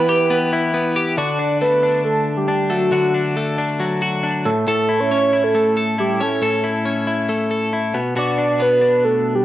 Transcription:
Already playing: E3 B3 E4 B4
0.09 G4
0.30 B3
0.53 E4
0.74 B3
0.96 G4
1.17 D3 F#4 D5
1.39 D4
1.61 A3 B4
1.83 D4
2.05 A4
2.37 G4
2.48 D4
2.70 A3 F#4
2.92 D3 F#4
3.14 D4
3.37 A3
3.58 D4
3.80 F#3
4.02 F#4
4.23 D4
4.45 A2 A4
4.67 A2 A4
4.89 E4
5.00 C#5
5.11 C#4 C#5
5.33 E4
5.44 A4
5.54 A3 A4
5.77 A4
5.98 E4 G4
6.20 C#4 A4
6.42 A2 A4
6.64 E4
6.85 C#4
7.07 E4
7.29 A3
7.51 A4
7.73 E4
7.94 B2
8.16 B2 F#4 D5
8.38 D4
8.60 B3 B4
8.81 D4
9.04 A4
9.35 G4

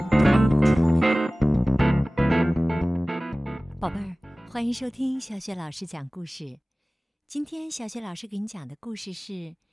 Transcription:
0.12 D2 A3 D#4 F#4 C5
0.25 C2 A3 D#4 F#4 D5
0.38 muted clean electric guitar stroke
0.51 D2, muted clean electric guitar stroke
0.62 A3 D#4 F#4 C5
0.76 E2, muted clean electric guitar stroke
0.89 muted clean electric guitar stroke
1.02 A3 D#4 F#4 C5
1.15 A3 F#4 C5
1.28 muted clean electric guitar stroke
1.42 D2, muted clean electric guitar stroke
1.54 B1
1.67 C2, muted clean electric guitar stroke
1.79 C#2 F3 B3 E4 A4
1.92 muted clean electric guitar stroke
2.05 muted clean electric guitar stroke
2.18 C#2 F3 B3 E4 B4
2.30 E2 F3 B3 E4 A4
2.44 muted clean electric guitar stroke
2.56 E2, muted clean electric guitar stroke
2.70 F3 B3 E4 A4
2.81 F2
2.95 muted clean electric guitar stroke
3.08 F3 B3 E4 A4
3.20 F3 B3 E4 B4
3.33 C#2, muted clean electric guitar stroke
3.46 F3 B3 E4 A4
3.59 F1
3.71 muted clean electric guitar stroke
3.85 F#1 F#3 C#4 E4 A4
3.98 muted clean electric guitar stroke
4.10 muted clean electric guitar stroke
4.23 F#1 F#3 C#4 E4 A4
4.36 A1 F#3 C#4 E4 B4
4.49 muted clean electric guitar stroke
4.61 F#1, muted clean electric guitar stroke
4.75 F#3 C#4 E4 A4
4.87 A1
5.00 muted clean electric guitar stroke
5.14 F#3 C#4 E4 A4
5.25 F#3 C#4 E4 A4
5.39 muted clean electric guitar stroke
5.52 B1, muted clean electric guitar stroke
5.64 E1
5.77 F1, muted clean electric guitar stroke

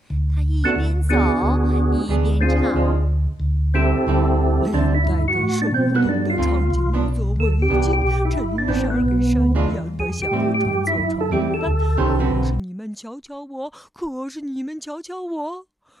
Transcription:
0.10 D2
0.64 A3 B3 D4 F#4 A4
0.76 D2
1.09 E3 B3 D4 F#4 G#4
1.42 D2
2.08 D2 E3 B3 D4 G#4
2.41 C4 D4 F4 G#4
2.74 D2 F3 G#3 D4
3.40 D2
3.74 D3 G3 C4 E4 G4 A4
4.07 D2 D3 G3 C4 E4
4.73 D2 D3 G3 C4 D4 E4
4.95 E4
5.06 G2
5.28 F#4
5.38 A2
5.62 D4
5.71 B2 C4
5.94 G3 B3 F#4 A4
6.04 G2
6.09 D4
6.30 F4
6.38 D2 D3 A3 C4 F4
6.70 C2
6.93 F3 B3 D4
7.03 B1
7.36 D2 A4
7.62 G4
7.69 C2 E3 B3 D4
7.93 G4
8.02 B1
8.25 E4
8.35 G1
8.58 D4
8.68 A1 E3 B3 C4 D4
8.90 B3
9.00 B1
9.33 D2
9.55 E3 G#3 D4 F4
9.66 E2
9.99 F2 G#4
10.20 F2 G4
10.31 A2 G3 C4 E4
10.54 G4
10.65 G2
10.87 E4
10.98 F#2
11.21 A4
11.31 E2 G3 C4 E4 G4
11.54 A4
11.64 D2
11.97 C2 D#3 C#4 G4 C5
12.19 D3 C4 F#4 B4
12.30 B1

